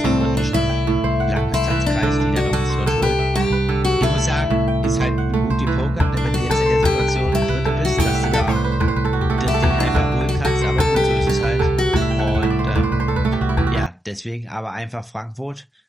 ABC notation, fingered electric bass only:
X:1
M:12/8
L:1/8
Q:3/8=121
K:Ador
V:1 name="Fingered electric bass" clef=bass
C,,3 C,,3 C,,3 C,,3 | C,,3 C,,3 C,,3 C,,3 | C,,3 C,,3 C,,3 C,,3 | C,,3 C,,3 C,,3 C,,3 |
C,,3 C,,3 C,,3 C,,3 | C,,3 C,,3 C,,3 C,,3 | C,,3 C,,3 C,,3 C,,3 |]